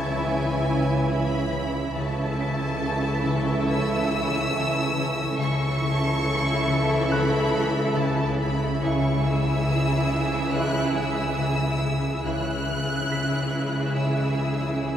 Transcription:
Already playing: double bass section C#2, harp C#3, trombone section C#3 E3, cello section C#3, viola section E3 E4, french horn section C#4 E4, violin section E4 E5 A5 C#6 G#6, grand piano G#5 G#6
0.24 harp C#3, violin section G#5
0.67 harp C#3
1.10 harp C#3, violin section B5
1.52 harp C#3
1.95 double bass section C#2, trombone section C#3 E3, harp C#3, cello section C#3, viola section E3 E4, french horn section A3 E4, violin section A4 E5 A5 C#6 E6 B6
2.38 harp C#3, grand piano B6
2.81 harp C#3
3.24 harp C#3
3.66 harp C#3, violin section E6
4.09 harp C#3
4.52 harp C#3
4.96 harp C#3
5.38 double bass section C#2, harp C#3, trombone section C#3 E3, cello section C#3, viola section E3 E4, french horn section A3 E4, violin section A4 E5 C#6
5.48 violin section A#6
5.81 harp C#3
6.24 harp C#3
6.66 harp C#3
7.09 harp C#3, violin section B5, grand piano F#6
7.53 harp C#3
7.95 harp C#3, violin section A5
8.38 harp C#3, violin section B5
8.80 double bass section C#2, trombone section C#3 E3, harp C#3, cello section C#3, viola section E3 E4, french horn section G#3 E4, violin section G#4 E5 C#6
9.24 harp C#3, violin section E6
9.66 harp C#3
10.09 harp C#3
10.51 harp C#3, trombone section C#3 E3, french horn section G#3 E4, violin section F#6
10.95 harp C#3, violin section E6
11.38 harp C#3
11.80 harp C#3
12.23 double bass section C#2, harp C#3, trombone section C#3 E3, cello section C#3, viola section E3 E4, french horn section G#3 E4, violin section G#4 E5 F#6
12.66 harp C#3
13.10 harp C#3, grand piano B6
13.52 harp C#3
13.95 trombone section C#3 E3, harp C#3, french horn section G#3 E4, violin section E6
14.38 harp C#3
14.81 harp C#3

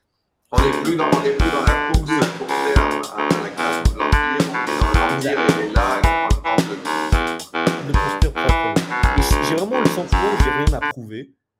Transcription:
0.58 baritone saxophone D2, kick, closed hi-hat
0.73 closed hi-hat
0.85 closed hi-hat
1.00 baritone saxophone D2
1.13 snare, clap, closed hi-hat
1.39 baritone saxophone E2, kick, open hi-hat
1.67 baritone saxophone D3, kick, closed hi-hat
1.94 kick, closed hi-hat
2.09 baritone saxophone D3
2.22 snare, clap, closed hi-hat
2.49 baritone saxophone C#2, open hi-hat
2.76 baritone saxophone D2, kick, closed hi-hat
2.91 closed hi-hat
3.03 closed hi-hat
3.18 baritone saxophone D2
3.31 snare, clap, closed hi-hat
3.57 baritone saxophone E2, open hi-hat
3.73 closed hi-hat
3.85 kick, closed hi-hat
4.00 baritone saxophone D2
4.12 baritone saxophone D3, kick, closed hi-hat
4.40 snare, clap, closed hi-hat
4.54 baritone saxophone B2
4.67 baritone saxophone D2, open hi-hat
4.81 baritone saxophone D#2, kick
4.94 baritone saxophone E2, kick, closed hi-hat
5.09 closed hi-hat
5.21 closed hi-hat
5.36 baritone saxophone E2
5.49 snare, clap, closed hi-hat
5.76 baritone saxophone G2, kick, open hi-hat
5.91 closed hi-hat
6.04 baritone saxophone E3, kick, closed hi-hat
6.30 kick, closed hi-hat
6.45 baritone saxophone E3
6.58 snare, clap, closed hi-hat
6.85 baritone saxophone D#2, open hi-hat
7.12 baritone saxophone E2, kick, closed hi-hat
7.27 closed hi-hat
7.40 closed hi-hat
7.54 baritone saxophone E2
7.67 snare, clap, closed hi-hat
7.94 baritone saxophone G2, kick, open hi-hat
8.09 closed hi-hat
8.22 kick, closed hi-hat
8.36 baritone saxophone E2
8.49 baritone saxophone E3, kick, closed hi-hat
8.76 snare, clap, closed hi-hat
8.91 baritone saxophone B2
9.03 baritone saxophone C2, kick, closed hi-hat
9.18 baritone saxophone C#2, kick
9.31 baritone saxophone D2, kick, closed hi-hat
9.58 closed hi-hat
9.72 baritone saxophone D2
9.85 snare, clap, closed hi-hat
10.12 baritone saxophone F#2, kick, open hi-hat
10.40 baritone saxophone D3, kick, closed hi-hat
10.67 kick, closed hi-hat
10.82 baritone saxophone D3

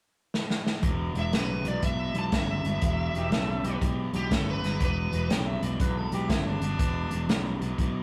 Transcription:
0.34 snare
0.50 snare
0.66 snare
0.82 fingered electric bass E1, overdriven electric guitar E2 B2, kick, closed hi-hat
1.14 fingered electric bass E1, overdriven electric guitar E2 B2, closed hi-hat
1.19 lead electric guitar E5
1.32 fingered electric bass B1, overdriven electric guitar E2 C#3, lead electric guitar B4, snare, closed hi-hat
1.65 fingered electric bass B1, overdriven electric guitar E2 B2, lead electric guitar D5, closed hi-hat
1.82 fingered electric bass B1, overdriven electric guitar E2 B2, lead electric guitar E5, kick, closed hi-hat
2.14 fingered electric bass B1, overdriven electric guitar E2 B2, closed hi-hat
2.19 lead electric guitar A5
2.32 fingered electric bass G1, overdriven electric guitar E2 C#3, lead electric guitar E5, kick, snare, closed hi-hat
2.64 fingered electric bass G1, overdriven electric guitar E2 B2, closed hi-hat
2.82 fingered electric bass E1, overdriven electric guitar E2 B2, kick, closed hi-hat
3.13 fingered electric bass E1, overdriven electric guitar E2 B2, harmonica G4, closed hi-hat
3.31 fingered electric bass B1, overdriven electric guitar E2 C#3, harmonica A4, snare, closed hi-hat
3.63 fingered electric bass B1, overdriven electric guitar E2 B2, harmonica G4, closed hi-hat
3.81 fingered electric bass B1, overdriven electric guitar E2 B2, kick, closed hi-hat
4.13 fingered electric bass B1, overdriven electric guitar E2 B2, lead electric guitar G4, closed hi-hat
4.31 fingered electric bass G1, overdriven electric guitar E2 C#3, lead electric guitar A4, kick, snare, closed hi-hat
4.50 lead electric guitar B4
4.62 fingered electric bass G1, overdriven electric guitar E2 B2, snare, closed hi-hat
4.80 fingered electric bass E1, overdriven electric guitar E2 B2, kick, closed hi-hat
4.84 lead electric guitar B4
5.11 fingered electric bass E1, overdriven electric guitar E2 B2, closed hi-hat
5.29 fingered electric bass B1, overdriven electric guitar E2 C#3, harmonica G5, snare, closed hi-hat
5.48 harmonica E5
5.61 fingered electric bass B1, overdriven electric guitar E2 B2, harmonica D5, closed hi-hat
5.80 fingered electric bass B1, overdriven electric guitar E2 B2, harmonica B4, kick, closed hi-hat
5.98 harmonica A4
6.11 fingered electric bass B1, overdriven electric guitar E2 B2, harmonica G4, closed hi-hat
6.29 fingered electric bass G1, overdriven electric guitar E2 C#3, harmonica E4, kick, snare, closed hi-hat
6.47 harmonica D4
6.60 fingered electric bass G1, overdriven electric guitar E2 B2, closed hi-hat
6.79 overdriven electric guitar E2 B2, kick, closed hi-hat
7.10 fingered electric bass E1, overdriven electric guitar E2 B2, closed hi-hat
7.28 fingered electric bass B1, overdriven electric guitar E2 C#3, snare, closed hi-hat
7.59 fingered electric bass B1, overdriven electric guitar E2 B2, closed hi-hat
7.78 fingered electric bass B1, overdriven electric guitar E2 B2, kick, closed hi-hat

